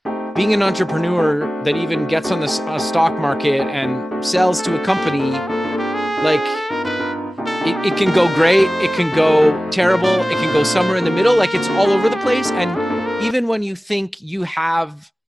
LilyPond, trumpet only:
\new Staff \with { instrumentName = "Trumpet" } { \time 4/4 \key g \minor \tempo 4 = 198 r1 | r1 | r1 | r2. a'4 |
g'4 r8 f'8 a'4 g'8 aes'8~ | aes'4. a'8 ais'8 b'4 r8 | r8 a'4 g'4 bes'4. | c''4. a'2 r8 |
r8 bes'8 d''8 c''2 c''8 | ais'2. aes'4 | g'4. f'8 a'4 bes'4 | }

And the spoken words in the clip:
being an entrepreneur that even gets on the uh, stock market and sells to a company like it, it can go great it can go terrible it can go somewhere in the middle like it's all over the place and even when you think you have